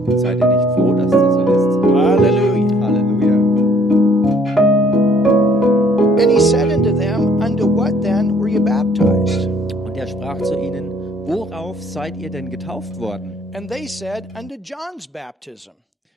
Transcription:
<<
  \new Staff \with { instrumentName = "Felt piano" } { \time 6/8 \key b \major \tempo 4. = 52 << { r8 dis''4 cis''8 b'8 gis'16 ais'16 | gis'2~ gis'8 r8 | r8 dis''4 cis''8 b'8 gis'16 ais'16 | gis'2~ gis'8 r8 |
b'2.~ | b'2. | } \\ { r2. | r2. | r2. | r2. |
r4. <fis' b' cis''>4.~ | <fis' b' cis''>2. | } >> }
  \new Staff \with { instrumentName = "Felt piano" } { \time 6/8 \key b \major b,8 b8 <fis cis' dis'>8 <fis cis' dis'>8 fis8 <fis cis' dis'>8 | b,8 gis8 <gis b dis'>8 <gis b dis'>8 b8 <gis b dis'>8 | cis8 gis8 <gis b e'>8 <gis b e'>8 b8 <gis b e'>8 | e,8 b,8 <gis b dis'>8 <gis b dis'>8 gis8 <gis b dis'>8 |
<b,, fis,>2.~ | <b,, fis,>2. | }
>>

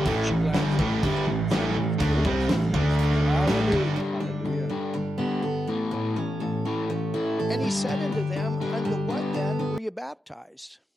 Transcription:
<<
  \new Staff \with { instrumentName = "Steel-string acoustic guitar" } { \time 4/4 \key d \lydian \tempo 4 = 122 r1 | r1 | \key g \lydian g8 d'8 a'8 d'8 g8 b8 a'8 a,8 | a,8 cis'8 a'8 cis'8 a8 e'8 a'8 g8 |
g8 d'8 a'8 d'8 g8 b8 a'8 b8 | }
  \new Staff \with { instrumentName = "Distorted electric guitar" } { \clef bass \time 4/4 \key d \lydian <a, e a>8 <a, e>8 <g, d g>8 <a, e a>8 <g, d g>8 <a, e>8 <a, e a>8 <a, e>8 | <d a d'>8 <c g c'>8 <a, e>8 <d a d'>4. <a, e a>8 <g, d g>8 | \key g \lydian r1 | r1 |
r1 | }
  \new Staff \with { instrumentName = "Overdriven electric guitar" } { \clef bass \time 4/4 \key d \lydian <a, e a>8 <a, e>8 <g, d g>8 <a, e a>8 <g, d g>8 <a, e>8 <a, e a>8 <a, e>8 | <d a d'>8 <c g c'>8 <a, e>8 <d a d'>4. <a, e a>8 <g, d g>8 | \key g \lydian <g, d g>8 <g, d>8 <g, d>8 <g, d g>8 <g, d>8 <g, d g>8 <g, d>8 <a, e a>8 | <a, e a>8 <a, e>8 <a, e>8 <a, e a>8 <a, e>8 <a, e a>8 <a, e>8 <g, d g>8 |
<g, d g>8 <g, d>8 <g, d>8 <g, d g>8 <g, d>8 <g, d g>8 <g, d>8 <g, d>8 | }
  \new Staff \with { instrumentName = "Picked electric bass" } { \clef bass \time 4/4 \key d \lydian a,,8 a,,8 g,,8 a,,8 g,,8 a,,8 a,,8 a,,8 | d,8 c,8 a,,8 d,4. a,,8 g,,8 | \key g \lydian r1 | r1 |
r1 | }
  \new DrumStaff \with { instrumentName = "Drums" } \drummode { \time 4/4 <cymc bd>4 <cymc sn>8 bd8 <cymc bd>4 <cymc sn>4 | <cymc bd>8 bd8 <cymc sn>8 bd8 cymc16 sn8. <cymc sn>8 bd8 | r4 r4 r4 r4 | r4 r4 r4 r4 |
r4 r4 r4 r4 | }
>>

